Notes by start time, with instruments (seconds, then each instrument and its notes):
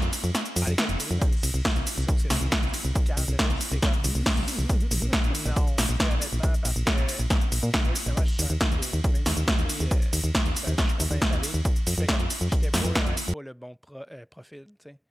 0.02 fm bass F2, closed hi-hat, shaker
0.13 open hi-hat, ride, shaker
0.24 fm bass F2, closed hi-hat, shaker
0.35 snare, closed hi-hat, shaker
0.46 closed hi-hat, shaker
0.56 fm bass F2, open hi-hat, ride, shaker
0.67 fm bass F2, closed hi-hat, shaker
0.78 snare, closed hi-hat, shaker
0.89 fm bass F1, closed hi-hat, shaker
1.00 open hi-hat, ride, shaker
1.11 fm bass F2, closed hi-hat, shaker
1.22 kick, closed hi-hat, shaker
1.32 closed hi-hat, shaker
1.43 fm bass C2, open hi-hat, ride, shaker
1.54 fm bass C2, closed hi-hat, shaker
1.65 kick, snare, closed hi-hat, shaker
1.76 fm bass C2, closed hi-hat, shaker
1.87 open hi-hat, ride, shaker
1.98 fm bass C2, closed hi-hat, shaker
2.09 kick, closed hi-hat, shaker
2.19 closed hi-hat, shaker
2.30 fm bass C2, snare, open hi-hat, ride, shaker
2.41 fm bass C2, closed hi-hat, shaker
2.52 kick, snare, closed hi-hat, shaker
2.63 fm bass C2, closed hi-hat, shaker
2.74 open hi-hat, ride, shaker
2.85 fm bass C2, closed hi-hat, shaker
2.96 kick, closed hi-hat, shaker
3.06 closed hi-hat, shaker
3.17 fm bass C2, open hi-hat, ride, shaker
3.28 fm bass C2, closed hi-hat, shaker
3.39 kick, snare, closed hi-hat, shaker
3.50 fm bass C2, closed hi-hat, shaker
3.61 open hi-hat, ride, shaker
3.72 fm bass C2, closed hi-hat, shaker
3.83 kick, snare, closed hi-hat, shaker
3.93 closed hi-hat, shaker
4.04 fm bass C2, open hi-hat, ride, shaker
4.15 fm bass C2, closed hi-hat, shaker
4.26 kick, snare, closed hi-hat, shaker
4.37 fm bass C2, closed hi-hat, shaker
4.48 open hi-hat, ride, shaker
4.59 fm bass C2, closed hi-hat, shaker
4.69 kick, closed hi-hat, shaker
4.80 closed hi-hat, shaker
4.91 fm bass A#1, open hi-hat, ride, shaker
5.02 fm bass A#1, closed hi-hat, shaker
5.13 kick, snare, closed hi-hat, shaker
5.24 fm bass A#1, closed hi-hat, shaker
5.35 open hi-hat, ride, shaker
5.46 fm bass A#1, closed hi-hat, shaker
5.56 kick, closed hi-hat, shaker
5.67 closed hi-hat, shaker
5.78 fm bass A#1, snare, open hi-hat, ride, shaker
5.89 fm bass A#1, closed hi-hat, shaker
6.00 kick, snare, closed hi-hat, shaker
6.11 fm bass A#1, closed hi-hat, shaker
6.22 open hi-hat, ride, shaker
6.33 fm bass A#1, closed hi-hat, shaker
6.43 kick, closed hi-hat, shaker
6.54 closed hi-hat, shaker
6.65 fm bass A#1, open hi-hat, ride, shaker
6.76 fm bass A#1, closed hi-hat, shaker
6.87 kick, snare, closed hi-hat, shaker
6.98 fm bass A#1, closed hi-hat, shaker
7.09 open hi-hat, ride, shaker
7.19 fm bass A#1, closed hi-hat, shaker
7.30 kick, snare, closed hi-hat, shaker
7.41 closed hi-hat, shaker
7.52 fm bass A#1, open hi-hat, ride, shaker
7.63 fm bass A#2, closed hi-hat, shaker
7.74 kick, snare, closed hi-hat, shaker
7.85 fm bass A#1, closed hi-hat, shaker
7.95 open hi-hat, ride, shaker
8.06 fm bass A#1, closed hi-hat, shaker
8.17 kick, closed hi-hat, shaker
8.28 closed hi-hat, shaker
8.39 fm bass D#2, open hi-hat, ride, shaker
8.50 fm bass D#2, closed hi-hat, shaker
8.61 kick, snare, closed hi-hat, shaker
8.72 fm bass D#2, closed hi-hat, shaker
8.82 open hi-hat, ride, shaker
8.93 fm bass D#2, closed hi-hat, shaker
9.04 kick, closed hi-hat, shaker
9.15 closed hi-hat, shaker
9.26 fm bass D#2, snare, open hi-hat, ride, shaker
9.37 fm bass D#2, closed hi-hat, shaker
9.48 kick, snare, closed hi-hat, shaker
9.59 fm bass D#2, closed hi-hat, shaker
9.69 open hi-hat, ride, shaker
9.80 fm bass D#2, closed hi-hat, shaker
9.91 kick, closed hi-hat, shaker
10.02 closed hi-hat, shaker
10.13 fm bass D#2, open hi-hat, ride, shaker
10.24 fm bass D#2, closed hi-hat, shaker
10.35 kick, snare, closed hi-hat, shaker
10.46 fm bass D#2, closed hi-hat, shaker
10.56 open hi-hat, ride, shaker
10.67 fm bass D#2, closed hi-hat, shaker
10.78 kick, snare, closed hi-hat, shaker
10.89 closed hi-hat, shaker
11.00 fm bass D#2, open hi-hat, ride, shaker
11.11 fm bass D#2, closed hi-hat, shaker
11.22 kick, snare, closed hi-hat, shaker
11.33 fm bass D#2, closed hi-hat, shaker
11.43 open hi-hat, ride, shaker
11.54 fm bass D#2, closed hi-hat, shaker
11.65 kick, closed hi-hat, shaker
11.76 closed hi-hat, shaker
11.87 fm bass F2, open hi-hat, ride, shaker
11.98 fm bass F2, closed hi-hat, shaker
12.09 kick, snare, closed hi-hat, shaker
12.19 fm bass F2, closed hi-hat, shaker
12.30 open hi-hat, ride, shaker
12.41 fm bass F2, closed hi-hat, shaker
12.52 kick, closed hi-hat, shaker
12.63 closed hi-hat, shaker
12.74 fm bass F2, snare, open hi-hat, ride, shaker
12.85 fm bass F2, closed hi-hat, shaker
12.96 kick, snare, closed hi-hat, shaker
13.06 fm bass F2, closed hi-hat, shaker
13.17 open hi-hat, ride, shaker
13.28 fm bass F2, closed hi-hat, shaker